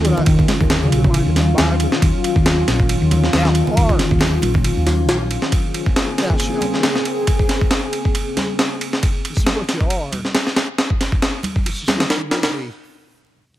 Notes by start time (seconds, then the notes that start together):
Already playing: D#2 D#3 F#3 C#4 F4
0.05 D#3, ride
0.16 D#3, low conga
0.26 D#2 D#3, kick, ride
0.39 kick, low conga
0.48 G#3, snare, ride
0.60 D#2 D#3, kick, low conga
0.70 D#3, snare, ride
0.82 C#3
0.92 A#1, ride
1.04 kick, low conga
1.14 ride
1.26 D#2
1.36 snare, ride, high conga
1.48 F#3
1.58 D#2, snare, ride
1.79 D#3, ride
1.92 D#3, snare
2.02 D#2, kick, ride
2.24 ride
2.36 D#2, kick
2.46 snare, ride
2.68 A#1, snare, ride
2.80 kick
2.89 ride
3.02 D#2
3.11 ride, high conga, low conga
3.24 snare
3.33 D#2, snare, ride
3.45 snare
3.55 ride
3.67 low conga
3.77 D#2, kick, ride
3.89 kick, low conga
3.99 snare, ride
4.11 D#2, kick, low conga
4.21 snare, ride
4.42 A#1, ride, high conga
4.54 kick, low conga
4.64 ride
4.77 D#2
4.87 snare, ride, high conga
5.08 A#1, snare, ride
5.30 C#3 A#3 C4 G#4, ride
5.42 snare
5.52 kick, ride
5.74 ride
5.86 kick
5.96 snare, ride
6.18 snare, ride
6.30 kick
6.40 ride
6.61 ride, high conga
6.74 snare
6.83 snare, ride
6.95 snare
7.05 ride
7.27 kick, ride
7.39 kick
7.49 snare, ride
7.61 kick
7.71 snare, ride
7.93 ride
8.05 kick
8.15 ride
8.37 snare, ride, high conga
8.59 snare, ride
8.81 ride
8.93 snare
9.03 kick, ride
9.25 ride
9.37 kick
9.46 snare, ride
9.69 snare, ride
9.81 kick
9.90 ride
10.12 ride, high conga
10.25 snare
10.35 snare, ride
10.47 snare
10.56 snare, ride
10.78 snare, ride
10.90 kick
11.01 snare, ride
11.12 kick
11.22 snare, ride
11.43 ride, high conga
11.56 kick
11.66 ride
11.88 snare, ride, high conga
12.00 snare, ride
12.10 snare, ride
12.31 snare, ride
12.43 snare, ride